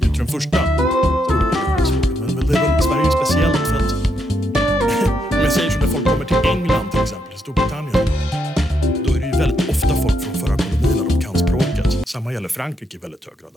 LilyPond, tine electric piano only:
\new Staff \with { instrumentName = "Tine electric piano" } { \time 4/4 \key d \minor \tempo 4 = 119 << { r1 | r1 | r1 | <e' g' a'>16 r16 <e' g' a'>16 <e' g' a'>16 r16 <e' g' a'>16 r16 <e' g' a'>16 r4 <e' g' a'>16 r8 <e' g' a'>16 |
r8 g''16 e''16 f''16 e''16 d''16 b'16 c''16 e''16 f''16 d''16 c''8 g''16 e''16 | f''2 r8 f''8 e''8 c''8 | } \\ { r4. <c' e' f' g'>8 r8 <c' e' f' a'>8 r8 <c' e' f' g'>8~ | <c' e' f' g'>4 r8 <c' e' f' a'>8 r8 <c' e' f' g'>8 r8 <bes c' f' a'>8~ | <bes c' f' a'>4 r8 <bes c' f' c''>8 r8 <bes c' f' g'>8 r8 <bes c' f' a'>8 | r1 |
r4. <c' e' f' g'>8 r8 <c' e' f' g'>8 r8 <c' d' f' a'>8~ | <c' d' f' a'>4 r8 <c' e' f' g'>8 r8 <c' e' f' a'>8 r8 <bes c' f' a'>8 | } >> }